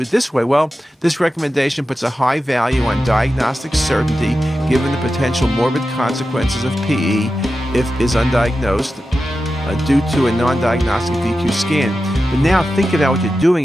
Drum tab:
RD |----------------|x-x-x-x-x-x-x-x-|x-x-x-x-x-x-x-x-|x-x-x-x-x-x-x-x-|
HH |x---x---x---x---|----------------|----------------|----------------|
SD |----------------|----o------oo---|----o-------o---|----o-------o---|
BD |----------------|o-----o---------|o-----o---------|o-----o---------|

RD |x-x-x-x-x-x-x-x-|
HH |----------------|
SD |----o-------o---|
BD |o-------o-o-----|